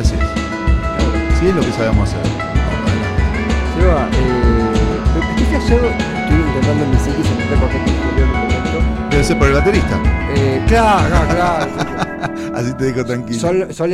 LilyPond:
<<
  \new Staff \with { instrumentName = "Clean electric guitar" } { \time 4/4 \key e \mixolydian \tempo 4 = 192 r8 e''8 e''8 b'8 e''8 e''8 b'8 gis'8~ | gis'2~ gis'8 r4 e''8 | d''8 b'8 d''8 d''8 b'8 d''8 d''8 b'8 | d''8 d''8 b'8 a'2 r8 |
r8 b''8 r8 b''8 gis''8 fis''8 gis''8 fis''8 | cis''8 b'8 b'2 r8 cis''8~ | cis''8 b'8 gis'8 b'8 cis''8 fis''8 fis''4 | r4 fis''4 cis''8 fis''8 cis''8 b'8 |
gis'8 b'8 gis'8 fis'8 dis'4. e'8~ | e'1~ | e'1 | }
  \new Staff \with { instrumentName = "Steel-string acoustic guitar" } { \time 4/4 \key e \mixolydian <a, e g cis' e'>8 <g cis' e'>8 <a, e g cis' e'>8 <g cis' e'>8 <e g cis' e'>8 <g cis' e'>8 <a, e g cis' e'>8 <g cis' e'>8 | <e, b, e gis d' e'>8 <e gis d' e'>8 <e, b, e gis d' e'>8 <e gis d' e'>8 <e gis d' e'>8 <e gis d' e'>8 <e, b, e gis d' e'>8 <e gis d' e'>8 | <b, dis a b fis'>8 <a b fis'>8 <b, dis a b fis'>8 <a b fis'>8 <dis a b fis'>8 <a b fis'>8 <b, dis a b fis'>8 <a b fis'>8 | <b, dis a b fis'>8 <a b fis'>8 <b, dis a b fis'>8 <a b fis'>8 <dis a b fis'>8 <a b fis'>8 <b, dis a b fis'>8 <a b fis'>8 |
<b, dis a b fis'>8 <a b fis'>8 <b, dis a b fis'>8 <a b fis'>8 <dis a b fis'>8 <a b fis'>8 <b, dis a b fis'>8 <a b fis'>8 | <b, dis a b fis'>8 <a b fis'>8 <b, dis a b fis'>8 <a b fis'>8 <dis a b fis'>8 <a b fis'>8 <b, dis a b fis'>8 <a b fis'>8 | <e, b, e gis d' e'>8 <e gis d' e'>8 <e, b, e gis d' e'>8 <e gis d' e'>8 <dis a b fis'>8 <a b fis'>8 <b, dis a b fis'>8 <a b fis'>8 | <b, dis a b fis'>8 <a b fis'>8 <b, dis a b fis'>8 <a b fis'>8 <dis a b fis'>8 <a b fis'>8 <b, dis a b fis'>8 <a b fis'>8 |
<e, b, e gis d' e'>8 <e gis d' e'>8 <e, b, e gis d' e'>8 <e gis d' e'>8 <dis a b fis'>8 <a b fis'>8 <b, dis a b fis'>8 <e, b, fis gis d' e'>8~ | <e, b, fis gis d' e'>1~ | <e, b, fis gis d' e'>1 | }
  \new Staff \with { instrumentName = "Clean electric guitar" } { \clef bass \time 4/4 \key e \mixolydian r1 | <e, b,>8 <e, b,>8 <e, cis>8 <e, cis>8 <e, cis>8 <e, cis>8 <e, b,>8 <e, b,>8 | <b, fis>8 <b, fis>8 <b, gis>8 <b, gis>8 <b, gis>8 <b, gis>8 <b, fis>8 <b, fis>8 | <b, fis>8 <b, fis>8 <b, gis>8 <b, gis>8 <b, gis>8 <b, gis>8 <b, fis>8 <b, fis>8 |
<b, fis>8 <b, fis>8 <b, gis>8 <b, gis>8 <b, gis>8 <b, gis>8 <b, fis>8 <b, fis>8 | <b, fis>8 <b, fis>8 <b, gis>8 <b, gis>8 <b, gis>8 <b, gis>8 <b, fis>8 <b, fis>8 | <e, b,>8 <e, b,>8 <e, cis>8 <e, cis>8 <b, fis>8 <b, gis>8 <b, fis>8 <b, fis>8 | <b, fis>8 <b, fis>8 <b, gis>8 <b, fis>8 <b, a>8 <b, a>8 <b, a>8 <b, fis>8 |
<e, b,>8 <e, b,>8 <e, cis>8 <e, b,>8 <b, fis>8 <b, a>8 <b, a>8 <e gis d' fis'>8~ | <e gis d' fis'>1~ | <e gis d' fis'>1 | }
  \new Staff \with { instrumentName = "Upright bass" } { \clef bass \time 4/4 \key e \mixolydian cis,8 r8 b,,8 r8 a,,8 r8 cis,8 r8 | e,8 r8 fis,8 r8 gis,8 r8 a,8 r8 | b,8 r8 fis,8 r8 dis,8 r8 cis,8 r8 | b,,8 r8 a,,8 r8 gis,,8 r8 a,,8 r8 |
b,,8 r8 cis,8 r8 dis,8 r8 e,8 r8 | fis,8 r8 gis,8 r8 a,8 r8 fis,8 r8 | e,8 r8 cis,8 r8 b,,8 r8 dis,8 r8 | b,,8 r8 a,,8 r8 cis,8 r8 dis,8 r8 |
e,8 r8 gis,8 r8 b,8 r8 fis,8 r8 | r1 | r1 | }
  \new DrumStaff \with { instrumentName = "Drums" } \drummode { \time 4/4 <bd cymr>8 cymr8 <cymr sn>8 cymr8 <bd cymr>8 cymr8 <cymr sn>8 cymr8 | <bd cymr>8 cymr8 <cymr sn>8 cymr8 <bd cymr>8 cymr8 <cymr sn>8 cymr8 | <bd cymr>8 cymr8 <cymr sn>8 cymr8 <bd cymr>8 cymr8 <cymr sn>8 cymr8 | <bd cymr>8 cymr8 <cymr sn>8 cymr8 <bd cymr>8 cymr8 <cymr sn>8 cymr8 |
<bd cymr>8 cymr8 <cymr sn>8 cymr8 <bd cymr>8 cymr8 <cymr sn>8 cymr8 | <bd cymr>8 cymr8 <cymr sn>8 cymr8 <bd cymr>8 cymr8 <cymr sn>8 cymr8 | <bd cymr>8 cymr8 <cymr sn>8 cymr8 <bd cymr>8 cymr8 sn8 sn8 | <hh bd>4 <hh sn>8 hh8 <hh bd>8 hh8 <hh sn>8 hh8 |
<hh bd>4 <hh sn>8 hh8 <hh bd>8 hh8 <hh sn>8 <cymc bd>8 | r4 r4 r4 r4 | r4 r4 r4 r4 | }
>>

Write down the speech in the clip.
haces? Claro. Si es lo que sabemos hacer, vamos Sí. adelante. Seba, eh, estoy flasheado, estoy intentando en mi psiquis entender por qué te dije Leo en un momento. Debe Eh, ser por el baterista, eh, claro, claro, claro. así te digo tranquilo. Sol, Sol